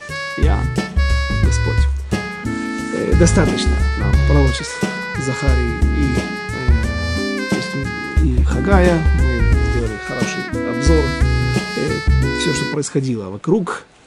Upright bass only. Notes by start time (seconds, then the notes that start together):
0.43 B1
1.30 G#1
1.43 A1
3.12 G#1
4.00 C2
4.13 C#2
5.82 D2
6.68 D#2
6.83 E2
9.39 G#1
9.52 A1
11.21 B1
12.08 C2